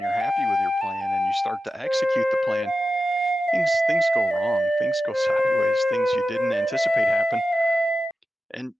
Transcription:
0.01 F5
0.21 G5
0.81 A5
1.01 G5
1.82 C5
2.65 F5
3.48 E5
4.31 D5
5.12 C5
5.93 B4
6.33 C5
6.53 D5
6.72 E5
7.32 F5
7.53 E5

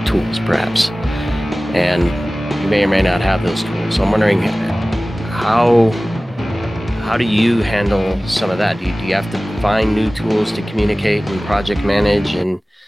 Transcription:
0.06 A1 A2 E3 A3, kick, crash
0.31 A1 A2 E3 A3
0.53 A1 A2 E3, snare, crash
0.58 A3
0.81 A2 E3 A3
1.03 D2 D3 A3, kick, crash
1.08 D4
1.28 D2 D3 A3 D4, kick
1.52 D2 D3 A3, snare, crash
1.57 D4
1.79 D3 A3 D4
2.01 D2 D3, kick, crash
2.05 A3 D4
2.27 D2 D3 A3 D4
2.51 D2 D3 A3 D4, snare, crash
2.76 D3 A3 D4
2.99 A1 A2 E3 A3, kick, crash
3.24 A1 A2 E3 A3, kick
3.47 A1 A2 E3 A3, snare, crash
3.72 A2 E3 A3
3.96 A1 A2 E3 A3, kick, crash
4.20 A1 A2 E3 A3
4.45 A1 A2 E3 A3, snare
4.70 A2 E3 A3, mid tom
4.82 floor tom
4.92 A1 A2 E3, kick, snare, ride
5.07 A1 A2 E3
5.18 A1 A2 E3, ride
5.41 G1 G2 D3, snare, ride
5.55 A1 A2 E3
5.66 A1 A2 E3, ride
5.91 A1 A2 E3, snare
6.03 A1 A2 E3
6.15 muted distorted electric guitar stroke, high tom
6.29 muted distorted electric guitar stroke, muted picked electric bass stroke
6.38 C2 C3 G3, mid tom
6.50 A1 A2 E3 A3, mid tom
6.64 floor tom
6.76 floor tom
6.88 A1 A2 E3 A3, kick, ride
7.12 A1 A2 E3, ride
7.25 A1 A2 E3
7.37 G1 G2 D3 G3, snare, ride
7.61 A1 A2 E3, kick, ride
7.86 G2 G3 D4 G4, kick, ride
8.11 muted picked electric bass stroke, muted distorted electric guitar stroke, kick, ride
8.23 A1 A2 E3
8.35 A1 A2 E3 A3, snare, ride
8.59 A1 A2 E3, ride
8.74 muted distorted electric guitar stroke
8.84 A1 A2 E3 A3, kick, ride
9.09 A1 A2 E3, ride
9.20 A1 A2 E3
9.33 G1 G2 D3 G3, snare, ride
9.58 A1 A2 E3, kick, ride
9.82 G2 G3 D4 G4, kick, ride
10.06 muted distorted electric guitar stroke, kick, ride
10.17 A1 A2 E3
10.30 A1 A2 E3 A3, snare, ride
10.54 A1 A2 E3, ride
10.66 muted picked electric bass stroke, muted distorted electric guitar stroke
10.78 G1 G2 D3 G3, kick, ride
11.01 G1, ride
11.05 G2 D3
11.13 G1
11.17 G2 D3
11.25 E1 E2, snare, ride
11.30 B2 E3
11.52 G1 G2 D3, kick, ride
11.75 C#2 C#3 G#3 C#4, kick, ride
12.00 D2 D3 A3 D4, kick, ride
12.25 snare, ride
12.36 G1 G2 D3

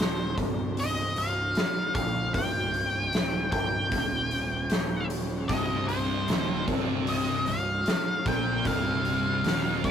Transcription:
Already playing: C5
0.00 D#1, snare
0.38 C1, kick, open hi-hat
0.77 D#5, open hi-hat
1.16 C1 F5, open hi-hat
1.55 snare, open hi-hat
1.95 A#1 F5, kick, open hi-hat
2.34 C1 G5, kick, open hi-hat
2.74 open hi-hat
3.13 D#1, snare, open hi-hat
3.52 C1 G5, kick, open hi-hat
3.92 D#1, kick, open hi-hat
4.31 open hi-hat
4.70 snare, open hi-hat
5.10 open hi-hat
5.48 C1 C2 C3 D#5, kick, open hi-hat
5.88 C5, open hi-hat
6.28 D#1 D#2 D#3, snare, open hi-hat
6.68 C1 C2 C3, kick, open hi-hat
7.07 D#5, open hi-hat
7.46 C1 C2 F5, open hi-hat
7.86 snare, open hi-hat
8.26 A#1 A#2 A#3 G5, kick, open hi-hat
8.65 C1 C2 C3 F5, kick, open hi-hat
9.05 open hi-hat
9.44 D#1 D#2 D#3, snare, open hi-hat
9.84 C1 C2 C3 D#5, kick, open hi-hat

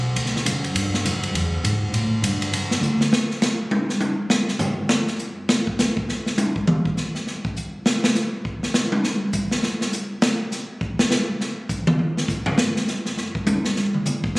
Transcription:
Already playing: B1
0.16 D2, ride
0.26 snare
0.36 snare
0.46 F#2, hi-hat pedal, ride
0.64 ride
0.75 G2, ride
0.94 snare
1.04 F#2, hi-hat pedal, ride
1.23 ride
1.34 E2, ride
1.64 G#2, hi-hat pedal, ride
1.92 A2, ride
2.22 G2, hi-hat pedal, ride
2.42 ride
2.52 F#2, ride
2.71 snare
2.81 D2, hi-hat pedal
3.01 snare
3.13 snare
3.31 snare
3.42 snare, hi-hat pedal
3.71 high tom
3.89 snare
4.00 hi-hat pedal, high tom
4.30 snare
4.48 snare
4.59 floor tom, hi-hat pedal
4.89 snare
5.07 snare
5.19 hi-hat pedal
5.49 snare
5.67 kick
5.79 snare, hi-hat pedal
5.97 kick
6.09 snare
6.26 snare
6.38 hi-hat pedal, high tom
6.56 kick
6.67 mid tom
6.85 kick
6.97 snare, hi-hat pedal
7.15 snare
7.27 snare
7.45 kick
7.56 hi-hat pedal
7.86 snare
8.04 snare
8.15 snare, hi-hat pedal
8.45 kick
8.63 snare
8.74 snare, hi-hat pedal
8.92 high tom
9.04 snare
9.33 kick, hi-hat pedal
9.51 snare
9.63 snare
9.81 snare
9.93 hi-hat pedal
10.22 snare
10.52 snare, hi-hat pedal
10.81 kick
10.99 snare
11.11 snare, hi-hat pedal
11.41 snare
11.69 kick, hi-hat pedal
11.87 mid tom
11.99 floor tom
12.17 snare
12.28 kick, hi-hat pedal
12.46 floor tom
12.58 snare
12.76 snare
12.88 snare, hi-hat pedal
13.06 snare
13.18 snare
13.35 kick
13.47 hi-hat pedal, high tom
13.65 snare
13.76 snare
13.94 mid tom
14.06 hi-hat pedal, mid tom
14.24 kick

